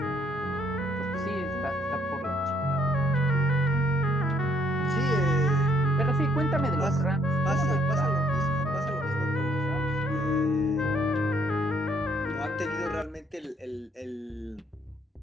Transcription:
X:1
M:3/4
L:1/16
Q:1/4=83
K:F#dor
V:1 name="Oboe"
G3 A B2 c6 | e3 d c B ^A B A2 G E | F6 G A G3 A | e3 z c4 d2 c2 |
d2 ^A2 B4 c2 z2 | ^B =d B ^A G A d B A B A G |]
V:2 name="Harp"
[B,,,B,]2 F,,2 A,2 F2 B,2 A,2 | F,,2 C,2 G,2 F2 ^A,2 G,2 | F,,2 C,2 A,2 F2 C2 A,2 | F,,2 C,2 A,2 F2 C2 A,2 |
C,,2 G,,2 G,2 F2 D2 G,2 | G,,,2 G,,2 G,2 F2 E2 G,2 |]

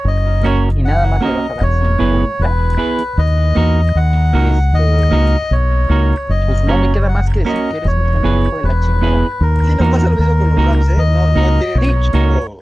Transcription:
X:1
M:4/4
L:1/16
Q:"Swing 16ths" 1/4=77
K:D#phr
V:1 name="Melodica"
d2 c2 f2 d2 c4 B4 | d4 f4 d4 c4 | d2 c2 f2 d2 c4 B4 | A4 A4 d4 c4 |]
V:2 name="Clean electric guitar"
z2 [A,CFA] z3 [A,CFA] z3 [B,EGB] z3 [B,EGB] z | z2 [A,DFA] z3 [A,DFA] z3 [A,DFA] z3 [A,DFA] z | z2 [A,CFA] z3 [A,CFA] z3 [B,EGB] z3 [B,EGB] z | z2 [A,DFA] z3 [A,DFA] z3 [A,DFA] z3 [A,DFA] z |]
V:3 name="Fingered electric bass" clef=bass
F,,,6 z2 E,,,2 F,,, z E,,,2 z2 | D,,2 E,,2 D,,2 C,,2 D,,2 C,, z B,,,2 C,, z | F,,,6 z2 E,,,2 F,,, z E,,,3 z | D,,2 E,,2 D,,2 C,,2 D,,2 C,, z B,,,2 C,, z |]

